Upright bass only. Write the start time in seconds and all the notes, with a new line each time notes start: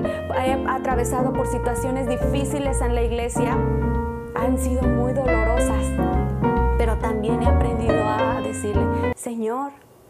0.03 F2
0.47 D2
0.91 C2
1.20 muted upright bass stroke
1.34 A#1
1.78 A1
2.21 C2
2.65 A#1
3.08 D2
3.22 A#1
3.37 A1
3.52 C2
3.95 D#2
4.23 muted upright bass stroke
4.38 D2
4.82 C2
5.25 A#1
5.69 C#2
6.13 C2
6.57 B1
7.00 C#2
7.44 D#2
7.58 B1
7.72 A#1
7.87 G#2
8.31 F#2
8.74 F2